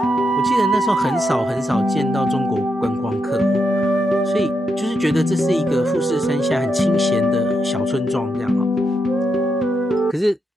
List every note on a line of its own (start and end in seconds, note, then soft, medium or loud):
0.02 0.18 B3 medium
0.02 1.17 B5 loud
0.18 0.46 G4 medium
0.46 0.74 B3 medium
0.74 1.02 G4 medium
1.01 1.30 B3 medium
1.16 1.72 E5 medium
1.30 1.59 G4 medium
1.57 1.70 B3 medium
1.71 3.38 G3 medium
1.71 2.00 B3 medium
1.71 2.97 G5 medium
1.99 2.28 G4 medium
2.27 2.56 B3 medium
2.56 2.85 G4 medium
2.84 3.13 B3 medium
3.12 3.41 G4 medium
3.28 3.40 C#5 loud
3.40 5.07 G3 medium
3.40 3.55 B3 medium
3.40 4.78 D5 loud
3.55 3.84 G4 medium
3.83 4.12 B3 medium
4.11 4.40 G4 medium
4.39 4.68 B3 medium
4.68 4.97 G4 medium
4.96 5.09 B3 medium
5.11 6.77 E3 medium
5.11 5.39 B3 medium
5.39 5.67 G4 medium
5.39 5.54 C#5 medium
5.53 5.69 D5 medium
5.67 5.95 B3 medium
5.67 5.84 B4 medium
5.82 5.97 C#5 medium
5.95 6.23 G4 medium
5.95 6.13 B4 medium
6.11 6.26 A4 medium
6.23 6.51 B3 medium
6.23 6.41 B4 medium
6.39 6.53 C#5 medium
6.51 6.79 G4 medium
6.51 6.70 E5 medium
6.68 7.94 D5 medium
6.79 8.45 G3 medium
6.79 6.94 B3 medium
6.94 7.22 G4 medium
7.23 7.51 B3 medium
7.50 7.79 G4 medium
7.78 8.07 B3 medium
8.07 8.35 G4 medium
8.35 8.47 B3 medium
8.48 10.12 G3 medium
8.48 8.77 B3 medium
8.77 9.05 G4 medium
9.05 9.33 B3 medium
9.05 9.64 C#5 medium
9.34 9.62 G4 medium
9.61 9.90 B3 medium
9.61 9.92 B4 medium
9.91 10.12 G4 medium
9.91 10.12 A4 medium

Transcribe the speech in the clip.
我记得那时候很少很少见到中国观光客哦，所以就是觉得这是一个富士山下很清闲的小村庄这样哈。可是